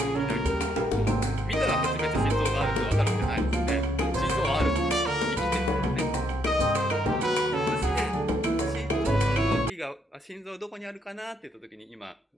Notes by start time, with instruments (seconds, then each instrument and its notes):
Already playing: upright bass A#1, trumpet G#4, flute G#5
0.00 grand piano F3 F4 G#4, high conga, high timbale, maracas
0.14 grand piano C#3 C#4 C#5, trumpet A#4, flute A#5, high conga, maracas
0.30 high bongo, high conga, high timbale, low timbale, maracas
0.45 upright bass D#2, grand piano G3 G4 A#4, high bongo, high conga, high timbale, maracas
0.61 high bongo, high conga, high timbale, claves, maracas
0.75 upright bass A#1, grand piano G3 G4 A#4, high bongo, high conga, high timbale, maracas
0.91 upright bass G#1, high bongo, high conga, maracas
1.07 grand piano C3 C4 C5, low bongo, high conga, low timbale, claves, maracas
1.22 grand piano C3 C4 C5, high bongo, high conga, maracas
1.38 high conga, high timbale, maracas
1.53 grand piano D#3 D#4 D#5, trumpet D#5, flute D#6, high bongo, high conga, high timbale, low timbale, claves, maracas
1.68 upright bass D#2, grand piano C3 C4 C5, high bongo, maracas
1.84 trumpet C5, flute C6, high bongo, high conga, high timbale, maracas
1.99 grand piano D#3 D#4 D#5, trumpet A#4, flute A#5, high bongo, high conga, high timbale, claves, maracas
2.14 upright bass G#1, grand piano C3 C4 C5, trumpet G#4, flute G#5, high bongo, low bongo, high conga, low timbale, maracas
2.30 grand piano D#3 D#4 D#5, trumpet C5, flute C6, high bongo, high timbale, maracas
2.45 high bongo, high conga, high timbale, claves, maracas
2.60 grand piano C3 C4 C5, trumpet A#4, flute A#5, high conga, maracas
2.76 high bongo, high conga, high timbale, low timbale, maracas
2.91 upright bass G#2, grand piano D#3 D#4 D#5, trumpet G#4, flute G#5, high bongo, high conga, high timbale, maracas
3.07 high bongo, high conga, low conga, high timbale, claves, maracas
3.21 upright bass D#2, grand piano C3 C4 C5, high bongo, high conga, maracas
3.37 upright bass C#2, high bongo, low bongo, high conga, high timbale, low timbale, maracas
3.53 grand piano F3 F4 F5, high bongo, high conga, high timbale, claves, maracas
3.68 grand piano C#3 C#4 C#5, high bongo, high conga, maracas
3.83 high conga, high timbale, maracas
3.99 grand piano F3 F4 F5, trumpet G#4, flute G#5, high bongo, high conga, high timbale, low timbale, claves, maracas
4.14 upright bass G#1, grand piano C#3 C#4 C5, trumpet C5, flute C6, high bongo, maracas
4.30 high bongo, high conga, high timbale, maracas
4.44 grand piano F3 F4 F5, trumpet C#5, flute C#6, high bongo, high conga, high timbale, claves, maracas
4.60 upright bass D2, grand piano C#3 C#4 C#5, high bongo, low bongo, high conga, low timbale, maracas
4.75 grand piano F3 F4 F5, high bongo, high conga, high timbale, maracas
4.90 trumpet D5, flute D6, high bongo, high conga, high timbale, claves, maracas
5.05 grand piano D3 D4 D5, trumpet A#4, flute A#5, high conga, maracas
5.21 high bongo, high conga, high timbale, low timbale, maracas
5.36 upright bass C#2, grand piano F3 F4 F5, trumpet B4, flute B5, high bongo, high conga, high timbale, maracas
5.52 high bongo, high conga, low conga, high timbale, claves, maracas
5.68 grand piano C#3 C#4 C#5, high bongo, high conga, low conga, maracas
5.83 upright bass C2, high conga, high timbale, low timbale, maracas
5.98 grand piano D#3 D#4 D#5, low bongo, high conga, high timbale, claves, maracas
6.13 grand piano C3 C4 C5, high bongo, high conga, maracas
6.29 high conga, high timbale, maracas
6.44 grand piano D#3 D#4 D#5, trumpet D#5, flute D#6, high bongo, high conga, high timbale, low timbale, claves, maracas
6.59 upright bass G2, grand piano C3 C4 C5, high bongo, maracas
6.75 trumpet C5, flute C6, high bongo, high conga, high timbale, maracas
6.90 grand piano D#3 D#4 D#5, trumpet A#4, flute A#5, high bongo, high conga, high timbale, claves, maracas
7.05 upright bass D#2, grand piano C3 C4 C5, trumpet G4, flute G5, high bongo, low bongo, high conga, low timbale, maracas
7.21 grand piano F#3 F#4 F#5, trumpet B4, flute B5, high bongo, high conga, high timbale, maracas
7.36 high bongo, high conga, high timbale, claves, maracas
7.51 grand piano C#3 C#4 C#5, trumpet A4, flute A5, high conga, maracas
7.67 high bongo, high conga, high timbale, low timbale, maracas
7.82 upright bass D2, grand piano F#3 F#4 F#5, trumpet G#4, flute G#5, high bongo, high conga, high timbale, maracas
7.97 high bongo, high conga, low conga, high timbale, claves, maracas
8.13 grand piano D3 D4 D5, high bongo, high conga, low conga, maracas
8.28 upright bass C#2, high bongo, low bongo, high conga, high timbale, low timbale, maracas
8.44 grand piano E3 E4 E5, high bongo, high conga, high timbale, claves, maracas
8.59 grand piano C#3 C#4 C#5, high bongo, maracas
8.75 high conga, high timbale, maracas
8.90 grand piano E3 E4 E5, trumpet G#4, flute G#5, high bongo, high conga, high timbale, low timbale, claves, maracas
9.05 upright bass G#1, grand piano C#3 C#4 C#5, trumpet B4, flute B5, high bongo, maracas
9.21 high bongo, high conga, high timbale, maracas
9.36 grand piano E3 E4 E5, trumpet C#5, flute C#6, high bongo, high conga, high timbale, claves, maracas
9.51 upright bass A#1, grand piano C#3 C#4 C#5, high bongo, low bongo, high conga, low timbale, maracas
9.67 grand piano F3